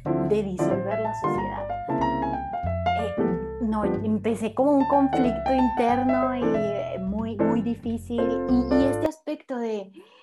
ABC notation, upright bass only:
X:1
M:4/4
L:1/8
Q:"Swing" 1/4=185
K:C
V:1 name="Upright bass" clef=bass
D,,3 _D,, A,,,3 z | G,,,3 z C,,3 z | F,,3 ^F,, C,,3 D,, | G,,,3 z D,,4 |
C,,3 z G,,,4 | E,,,3 _D,, G,,,4 | [K:F] F,,,4 C,,2 _A,,,2 |]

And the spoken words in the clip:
de disolver la sociedad. Eh, no, empecé como un conflicto interno y eh, muy, muy difícil. Y, este aspecto de,